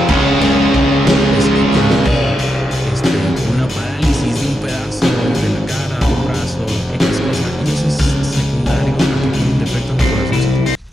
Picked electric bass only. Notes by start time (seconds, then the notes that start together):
0.09 C#2
0.40 C#2
0.74 C#2
1.05 C#2
1.38 C#2
1.72 C#2
2.05 C2
2.37 C2
2.71 C2
3.04 E2
3.37 C2
3.69 G1
4.03 G#1
4.37 G#1
4.69 G#1
5.02 G#1
5.36 G#1
5.68 G1
6.01 F1
6.35 F1
6.68 F1
7.01 G#1
7.34 F1
7.67 D2
7.99 C#2
8.34 C#2
8.66 C#2
9.01 C#2
9.34 C#2
9.67 B1
9.99 C2
10.33 C2
10.66 C2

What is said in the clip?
o es que quedó este con una parálisis de un pedazo de la cara, de un brazo, X cosa, y eso es secundario a que tiene un defecto en el corazoncito.